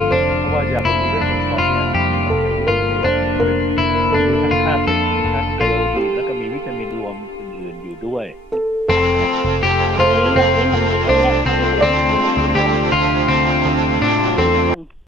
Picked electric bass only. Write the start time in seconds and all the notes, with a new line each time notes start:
0.12 F1
0.48 F1
0.85 F1
1.22 F1
1.58 F1
1.95 F2
2.31 F1
2.68 G1
3.05 F1
3.41 F1
3.78 F1
4.14 F1
4.51 F1
4.87 F2
5.24 F1
5.61 A#1
8.89 F1
9.45 F1
9.63 F1
9.99 F1
10.36 F1
10.72 F1
11.09 C2
11.46 C2
11.82 D2
12.37 D2
12.56 D2
12.92 D2
13.29 D2
13.65 D2
14.02 A2
14.38 E2